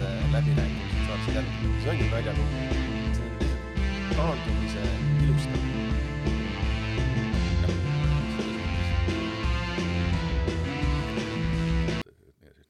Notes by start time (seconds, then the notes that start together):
0.01 A2
0.19 D3, kick, open hi-hat
0.56 A2, kick, snare, open hi-hat
0.74 G2
0.91 A2, kick, open hi-hat
1.28 C3, kick, snare, open hi-hat
1.46 A2
1.62 A2 E4 A4 C5, kick, open hi-hat
2.00 kick, snare, open hi-hat
2.16 D3
2.35 kick, open hi-hat
2.52 C3
2.71 kick, snare, open hi-hat
2.88 A2
3.07 kick, open hi-hat
3.40 kick, snare, open hi-hat
3.76 G3, kick, open hi-hat
4.11 E3 E5, kick, snare, open hi-hat
4.35 A5
4.48 A2 E4 A4 C5, kick, open hi-hat
4.84 kick, snare, open hi-hat
5.01 D3
5.19 kick, open hi-hat
5.38 C3
5.55 kick, snare, open hi-hat
5.74 A2
5.91 D3, kick, open hi-hat
6.25 A2, kick, snare, open hi-hat
6.44 G2
6.62 A2, kick, open hi-hat
6.77 E5
6.88 G5
6.98 C3 A5, kick, snare, open hi-hat
7.15 A2, snare
7.32 F2 C4 F4 C5, kick, crash
7.50 F2, kick
7.67 F2, snare, open hi-hat
7.84 D3
8.04 kick, open hi-hat
8.20 A2
8.39 snare, open hi-hat
8.56 F2
8.65 kick
8.74 kick, open hi-hat
8.91 kick
9.07 A2, snare, open hi-hat
9.43 F3, kick, open hi-hat
9.77 F2, snare, open hi-hat
10.05 kick
10.11 E2 B3 E4 B4, kick, crash
10.30 E2, kick
10.47 E2, snare, open hi-hat
10.64 D3
10.82 kick, open hi-hat
11.01 A2
11.17 snare, open hi-hat
11.36 E2
11.44 kick
11.53 kick, open hi-hat
11.70 kick
11.87 A2, snare, open hi-hat